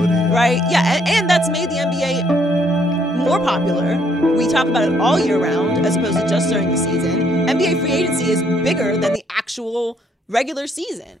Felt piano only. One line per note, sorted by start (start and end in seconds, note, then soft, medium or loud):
0.00 1.43 A4 medium
1.31 2.32 E5 medium
2.29 3.30 D5 medium
3.26 4.26 C5 medium
4.25 5.24 B4 medium
5.20 6.20 A4 medium
6.16 7.09 E5 medium
9.04 9.16 D5 medium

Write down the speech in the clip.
Mobility, yeah. right? Yeah, and, and that's made the NBA more popular. We talk about it all year round Mm-hmm. as opposed to just during the season. NBA free agency is bigger than the actual regular season.